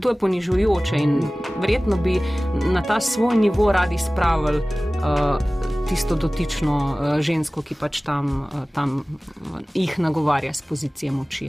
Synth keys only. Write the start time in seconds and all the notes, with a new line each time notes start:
0.52 E4
1.68 B3
1.91 E4
2.15 C#4
2.38 B3
3.07 B3
3.31 E4
4.01 E4
4.24 F#4
5.40 C#4
5.63 F#4
5.86 D#4
6.10 C#4
6.79 C#4
7.03 F#4
7.72 F#4